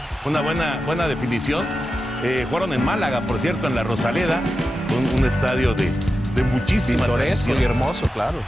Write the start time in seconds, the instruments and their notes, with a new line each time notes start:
0.34 clean electric guitar D3 A3 C#4
0.40 clean electric guitar F#4
1.57 clean electric guitar D3 A3 C#4 F#4
1.87 clean electric guitar A3 C#4 F#4
2.77 clean electric guitar A2 G3 C#4
2.82 clean electric guitar E4
3.97 clean electric guitar A2 G3 C#4 E4, snare
4.16 snare
4.28 clean electric guitar G3 C#4 E4 A4, snare
4.44 clean electric guitar A3 F#4, snare
4.57 clean electric guitar G3 E4, snare
4.74 clean electric guitar E3 C#4
4.89 snare
5.05 snare
5.17 fingered electric bass G1, clean electric guitar G2 F#3, kick, closed hi-hat
5.21 clean electric guitar B3 D4
5.48 closed hi-hat
5.64 fingered electric bass G1, kick, closed hi-hat
5.78 snare, closed hi-hat
5.95 closed hi-hat
6.08 fingered electric bass A1, kick, closed hi-hat
6.25 closed hi-hat
6.37 clean electric guitar G2 F#3 B3 D4, kick, closed hi-hat
6.56 snare
6.68 fingered electric bass B1, clean electric guitar F#3 B3 D4, kick, closed hi-hat
6.84 closed hi-hat
6.97 fingered electric bass G1, snare, closed hi-hat
7.27 fingered electric bass F#1, closed hi-hat
7.44 closed hi-hat
7.56 fingered electric bass G1, clean electric guitar G3 A#3, kick, closed hi-hat
7.60 clean electric guitar D4 A4
7.74 closed hi-hat
7.88 closed hi-hat